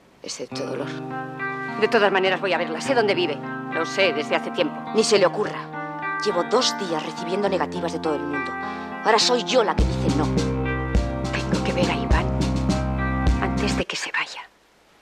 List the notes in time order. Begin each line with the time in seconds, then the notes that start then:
0.52 C3
0.81 D#3
1.11 C4
1.40 G4
1.68 A#3
1.97 C4
2.26 D#3
2.55 A#3
2.85 C3
3.14 D#3
3.43 C4
3.72 G4
4.01 A#3
4.30 C4
4.58 D#3
4.87 A#3
5.16 D#3
5.45 D#3
5.74 D4
6.02 G4
6.31 A#3
6.60 D4
6.89 D#3
7.18 A#3
7.46 F2
7.76 F3
8.05 C4
8.34 G4
8.63 G#3
8.92 C4
9.21 F3
9.50 G#3
9.79 C2 C3 C5, kick, snare
10.08 D#3, snare
10.22 snare
10.37 C4 A#4, snare
10.65 G4
10.94 A#3 D5, kick, snare
11.24 C4, snare
11.38 snare
11.52 D#3 C5, snare
11.68 snare
11.82 A#3, snare
12.10 C2 C3 D#5, kick, snare
12.40 D#3, snare
12.55 snare
12.68 C4 D#5, snare
12.99 G4
13.26 A#3 C5, kick, snare
13.56 C4, snare
13.71 snare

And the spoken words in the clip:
excepto dolor. De todas maneras voy a verla. Sé dónde vive. Lo sé desde hace tiempo. Ni se le ocurra. Llevo dos días recibiendo negativas de todo el mundo. Ahora soy yo la que dice no. Tengo que ver a Iván antes de que se vaya.